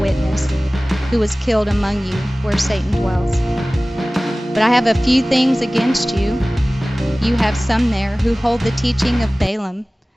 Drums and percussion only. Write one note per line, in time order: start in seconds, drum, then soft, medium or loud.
0.08 kick loud
0.08 ride medium
0.33 snare soft
0.49 ride medium
0.73 snare soft
0.89 snare loud
0.89 ride medium
1.30 ride medium
1.71 kick loud
1.71 ride medium
2.12 snare soft
2.12 ride medium
2.52 snare loud
2.52 ride medium
2.75 ride soft
2.92 kick medium
2.92 ride medium
3.15 kick medium
3.33 kick loud
3.33 ride medium
3.58 snare soft
3.73 kick medium
3.73 ride medium
3.98 snare soft
4.14 snare loud
4.14 open hi-hat medium
4.37 ride soft
4.55 ride medium
4.95 kick loud
4.95 ride medium
5.36 ride medium
5.76 snare loud
5.76 ride medium
6.17 kick medium
6.17 ride medium
6.41 snare soft
6.57 kick loud
6.57 ride medium
6.82 snare soft
6.98 ride medium
7.22 snare soft
7.38 snare loud
7.38 ride medium
7.79 ride medium
8.19 kick loud
8.19 ride medium
8.60 snare soft
8.60 ride medium
9.00 snare loud
9.00 ride medium
9.23 ride soft
9.41 kick medium
9.41 ride medium